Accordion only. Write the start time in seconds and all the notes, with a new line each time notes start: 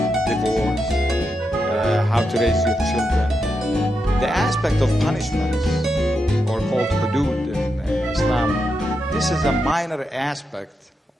1.39 B4
1.52 G#4
1.71 A4
1.83 G#4
3.92 F#4
4.05 G#4
4.24 A4
4.38 D5
6.77 E5
6.89 A4
8.03 E5
8.17 C5
8.36 D5
8.48 D#5
8.68 F#4
8.80 A4
8.99 C#5
9.12 D#5
9.22 C#5
9.32 D#5
9.43 F5
9.62 D#5